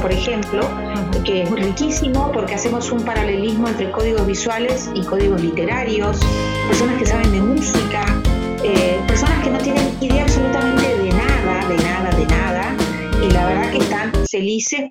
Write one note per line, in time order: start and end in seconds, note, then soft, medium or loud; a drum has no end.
0.00 1.10 C4 medium
0.00 2.11 C4 medium
0.00 1.10 D#4 medium
0.00 1.10 G#4 medium
0.00 1.14 G#4 medium
0.00 2.11 C6 medium
0.11 0.55 F1 medium
0.11 4.15 F3 medium
0.11 2.13 A3 medium
0.11 0.39 C4 medium
0.11 0.39 F4 medium
0.11 0.39 A4 medium
0.11 2.13 C5 medium
0.11 0.40 C5 medium
0.11 4.14 F5 medium
0.11 kick medium
0.11 closed hi-hat medium
0.45 closed hi-hat medium
0.53 0.64 C4 medium
0.53 0.64 F4 medium
0.53 0.64 A4 medium
0.53 0.64 D#5 medium
0.62 1.13 C2 medium
0.62 cross-stick loud
0.62 closed hi-hat medium
0.77 1.01 C4 medium
0.77 1.01 F4 medium
0.77 1.01 A4 medium
0.77 1.01 D#5 medium
0.96 closed hi-hat medium
1.12 1.65 A1 medium
1.12 1.40 C4 medium
1.12 2.11 C4 medium
1.12 1.40 F4 medium
1.12 2.12 F4 medium
1.12 1.40 A4 medium
1.12 1.97 A4 medium
1.12 1.41 C5 medium
1.12 kick medium
1.12 closed hi-hat medium
1.45 closed hi-hat medium
1.55 1.66 C4 medium
1.55 1.66 F4 medium
1.55 1.66 A4 medium
1.55 1.66 C5 medium
1.62 1.97 G1 medium
1.62 cross-stick loud
1.62 closed hi-hat medium
1.80 2.03 C4 medium
1.80 2.03 F4 medium
1.80 2.04 A4 medium
1.80 2.03 D#5 medium
1.97 2.12 A1 medium
1.97 kick medium
1.97 closed hi-hat medium
2.14 2.58 A#1 medium
2.14 2.95 A#2 medium
2.14 6.19 A#3 medium
2.14 4.17 D4 medium
2.14 2.43 D4 medium
2.14 2.43 F4 medium
2.14 4.17 G#4 medium
2.14 2.43 G#4 medium
2.14 2.43 A#4 medium
2.14 4.17 D5 medium
2.14 5.18 G#5 medium
2.14 6.18 A#5 medium
2.14 kick medium
2.14 closed hi-hat medium
2.47 closed hi-hat medium
2.57 2.68 D4 medium
2.57 2.68 F4 medium
2.57 2.68 G#4 medium
2.57 2.68 C5 medium
2.65 3.09 F2 medium
2.65 cross-stick medium
2.65 closed hi-hat medium
2.83 3.05 D4 medium
2.83 3.05 F4 medium
2.83 3.06 G#4 medium
2.83 3.06 C5 medium
2.98 closed hi-hat medium
3.08 cross-stick soft
3.16 3.68 D2 medium
3.16 3.45 D4 medium
3.16 3.45 F4 medium
3.16 3.45 G#4 medium
3.16 3.45 C5 medium
3.16 kick medium
3.16 closed hi-hat medium
3.49 closed hi-hat medium
3.59 3.68 D4 medium
3.59 3.68 F4 medium
3.59 3.68 G#4 medium
3.59 3.68 C5 medium
3.66 4.18 F2 medium
3.66 3.84 G#4 soft
3.66 3.84 F5 medium
3.66 cross-stick medium
3.66 closed hi-hat medium
3.84 4.09 F4 medium
3.84 4.08 D5 medium
4.00 kick medium
4.00 closed hi-hat medium
4.09 4.34 D4 soft
4.09 4.17 A#4 medium
4.17 4.62 D#2 medium
4.17 4.98 D#3 medium
4.17 6.21 D#3 medium
4.17 5.20 G#3 medium
4.17 4.46 A#3 medium
4.17 4.46 D#4 medium
4.17 4.46 G#4 medium
4.17 5.20 G#4 medium
4.17 5.19 A#4 medium
4.17 4.46 A#4 medium
4.17 6.20 D#5 medium
4.17 kick loud
4.17 closed hi-hat medium
4.51 closed hi-hat medium
4.59 4.71 A#3 medium
4.59 4.71 D#4 medium
4.59 4.71 G#4 medium
4.59 4.71 A#4 medium
4.69 5.13 A#1 medium
4.69 cross-stick loud
4.69 closed hi-hat medium
4.85 5.08 A#3 medium
4.85 5.09 D#4 medium
4.85 5.09 G#4 medium
4.85 5.09 A#4 medium
5.02 closed hi-hat medium
5.11 cross-stick soft
5.20 5.64 D#2 medium
5.20 6.01 D#3 medium
5.20 6.21 G3 medium
5.20 5.48 A#3 medium
5.20 5.48 D#4 medium
5.20 5.48 G4 medium
5.20 6.21 G4 medium
5.20 5.49 A#4 medium
5.20 6.21 A#4 medium
5.20 6.21 G5 medium
5.20 kick medium
5.20 snare soft
5.37 snare soft
5.54 high tom medium
5.62 5.73 A#3 medium
5.62 5.73 D#4 medium
5.62 5.74 G4 medium
5.62 5.74 C#5 medium
5.62 high tom medium
5.71 6.00 C2 medium
5.71 mid tom medium
5.87 6.10 A#3 medium
5.87 6.10 D#4 medium
5.87 6.10 G4 medium
5.87 6.11 A#4 medium
6.04 6.20 G1 medium
6.04 floor tom medium
6.13 floor tom medium
6.21 6.65 G#1 loud
6.21 7.02 G#2 medium
6.21 6.50 G#3 medium
6.21 6.50 C4 medium
6.21 6.50 D#4 medium
6.21 7.05 D#4 medium
6.21 6.50 G#4 medium
6.21 7.04 G#4 medium
6.21 7.02 C5 loud
6.21 6.50 C5 medium
6.21 kick loud
6.21 crash loud
6.21 tambourine medium
6.38 snare soft
6.55 ride medium
6.55 tambourine medium
6.63 6.84 G#3 medium
6.63 6.84 C4 medium
6.63 6.84 D#4 medium
6.63 6.84 G#4 medium
6.63 6.84 A#4 medium
6.73 7.17 D#2 loud
6.73 snare loud
6.73 clap loud
6.73 ride medium
6.73 tambourine loud
7.06 7.21 G#3 medium
7.06 7.74 C4 medium
7.06 7.21 C4 medium
7.06 7.21 D#4 medium
7.06 7.73 D#4 medium
7.06 7.73 G#4 medium
7.06 7.21 G#4 medium
7.06 7.21 D#5 medium
7.06 kick loud
7.06 ride medium
7.06 tambourine medium
7.24 7.67 C2 loud
7.24 kick loud
7.24 ride medium
7.24 tambourine medium
7.40 7.58 G#3 medium
7.40 7.58 C4 medium
7.40 7.58 D#4 medium
7.40 7.58 G#4 medium
7.40 7.58 C5 medium
7.57 ride medium
7.57 tambourine medium
7.66 7.86 G#3 medium
7.66 7.86 C4 medium
7.66 7.86 D#4 medium
7.66 7.86 G#4 medium
7.66 7.86 C5 medium
7.74 8.18 G#1 loud
7.74 8.22 C4 medium
7.74 8.22 D#4 medium
7.74 8.22 G#4 loud
7.74 snare loud
7.74 clap loud
7.74 ride medium
7.74 tambourine loud
8.07 8.18 G#3 medium
8.07 8.18 C4 medium
8.07 8.18 D#4 medium
8.07 8.18 G#4 medium
8.07 8.18 C5 medium
8.07 kick loud
8.07 ride medium
8.07 tambourine medium
8.25 8.68 F1 loud
8.25 8.53 A3 medium
8.25 8.53 C4 medium
8.25 9.23 C4 medium
8.25 8.54 F4 medium
8.25 8.58 F4 medium
8.25 8.53 A4 medium
8.25 8.58 A4 loud
8.25 8.54 C5 medium
8.25 kick loud
8.25 ride medium
8.25 tambourine medium
8.41 snare soft
8.58 10.07 F4 medium
8.58 10.07 A4 medium
8.58 10.11 C5 loud
8.58 ride medium
8.58 tambourine medium
8.67 8.87 A3 medium
8.67 8.87 C4 medium
8.67 8.87 F4 medium
8.67 8.87 A4 medium
8.67 8.87 D#5 medium
8.76 9.19 C2 loud
8.76 snare loud
8.76 clap medium
8.76 ride medium
8.76 tambourine loud
9.08 9.24 A3 medium
9.08 9.23 C4 medium
9.08 9.24 F4 medium
9.08 9.24 A4 medium
9.08 9.24 C5 medium
9.08 kick loud
9.08 ride medium
9.08 tambourine medium
9.26 9.70 A1 loud
9.26 kick loud
9.26 ride medium
9.26 tambourine medium
9.42 9.60 A3 medium
9.42 9.60 C4 medium
9.42 9.60 F4 medium
9.42 9.60 A4 medium
9.42 9.60 D#5 loud
9.59 ride medium
9.59 tambourine medium
9.69 9.89 A3 medium
9.69 9.89 C4 medium
9.69 9.89 F4 medium
9.69 9.89 A4 medium
9.69 9.89 C5 loud
9.76 10.05 F1 loud
9.76 10.24 F5 medium
9.76 snare loud
9.76 clap medium
9.76 ride medium
9.76 tambourine loud
10.10 10.25 A1 medium
10.10 10.20 A3 medium
10.10 10.20 C4 medium
10.10 10.20 F4 medium
10.10 10.20 A4 medium
10.10 10.20 C5 loud
10.10 kick medium
10.10 ride medium
10.10 tambourine medium
10.28 10.79 A#1 loud
10.28 11.07 A#2 medium
10.28 10.56 A#3 medium
10.28 10.55 D4 medium
10.28 11.11 D4 medium
10.28 10.56 F4 medium
10.28 11.11 F4 medium
10.28 10.56 G#4 medium
10.28 10.56 A#4 medium
10.28 11.08 A#4 loud
10.28 kick loud
10.28 ride medium
10.28 tambourine medium
10.61 ride medium
10.61 tambourine medium
10.70 10.90 A#3 medium
10.70 10.90 D4 medium
10.70 10.90 F4 medium
10.70 10.90 G#4 medium
10.70 10.90 A#4 medium
10.78 11.21 F2 loud
10.78 snare loud
10.78 clap loud
10.78 ride medium
10.78 tambourine loud
11.11 11.26 A#3 medium
11.11 11.26 D4 medium
11.11 11.79 D4 medium
11.11 11.26 F4 medium
11.11 11.79 F4 medium
11.11 11.26 G#4 medium
11.11 11.79 G#4 loud
11.11 11.26 A#4 medium
11.11 kick medium
11.11 ride medium
11.11 tambourine medium
11.20 snare soft
11.28 11.72 D2 loud
11.28 kick loud
11.28 ride medium
11.28 tambourine medium
11.44 11.62 A#3 medium
11.44 11.62 D4 medium
11.44 11.62 F4 medium
11.44 11.62 G#4 medium
11.44 11.62 C5 medium
11.61 ride medium
11.61 tambourine medium
11.69 11.90 A#3 medium
11.69 11.90 D4 medium
11.69 11.90 F4 medium
11.69 11.90 G#4 medium
11.69 11.90 A#4 medium
11.78 12.07 C2 loud
11.78 12.27 D4 medium
11.78 12.27 F4 medium
11.78 12.27 G#4 loud
11.78 snare loud
11.78 clap medium
11.78 ride medium
11.78 tambourine loud
12.11 12.27 A#1 medium
12.11 12.22 A#3 medium
12.11 12.22 D4 medium
12.11 12.22 F4 medium
12.11 12.22 G#4 medium
12.11 12.22 C5 medium
12.11 kick loud
12.11 ride medium
12.11 tambourine medium
12.29 12.73 D#2 loud
12.29 13.09 D#3 medium
12.29 12.57 G#3 medium
12.29 12.57 A#3 medium
12.29 12.57 D#4 medium
12.29 12.62 D#4 medium
12.29 12.57 G#4 medium
12.29 12.57 A#4 medium
12.29 12.62 A#4 loud
12.29 kick loud
12.29 ride medium
12.29 tambourine medium
12.46 snare soft
12.62 14.11 D#4 medium
12.62 14.11 A#4 loud
12.62 ride medium
12.62 tambourine medium
12.70 12.91 G#3 medium
12.70 12.91 A#3 medium
12.70 12.91 D#4 medium
12.70 12.91 G#4 medium
12.70 12.91 A#4 medium
12.79 13.23 A#1 loud
12.79 snare loud
12.79 clap loud
12.79 ride medium
12.79 tambourine loud
13.11 13.27 G#3 medium
13.11 13.27 A#3 medium
13.11 13.27 D#4 medium
13.11 13.28 G#4 medium
13.11 13.28 C5 medium
13.11 kick medium
13.11 ride medium
13.11 tambourine medium
13.21 snare soft
13.30 13.74 D#2 loud
13.30 14.10 D#3 medium
13.30 kick loud
13.30 ride medium
13.30 tambourine medium
13.47 13.64 G3 medium
13.47 13.65 A#3 medium
13.47 13.65 D#4 medium
13.47 13.65 G4 medium
13.47 13.65 A#4 medium
13.63 ride medium
13.63 tambourine medium
13.73 13.93 G3 medium
13.73 13.93 A#3 medium
13.73 13.93 D#4 medium
13.73 13.93 G4 medium
13.73 13.93 C5 medium
13.80 14.09 G2 medium
13.80 snare loud
13.80 clap loud
13.80 ride medium
13.80 tambourine medium
14.13 14.26 G1 medium
14.13 14.24 G3 loud
14.13 14.24 A#3 medium
14.13 14.23 D#4 medium
14.13 14.24 G4 medium
14.13 14.24 C#5 loud
14.13 kick medium
14.13 ride medium
14.13 tambourine medium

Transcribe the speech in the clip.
por ejemplo, que es riquísimo porque hacemos un paralelismo entre códigos visuales y códigos literarios, personas que saben de música, eh, personas que no tienen idea absolutamente de nada, de nada, de nada, y la verdad que están felices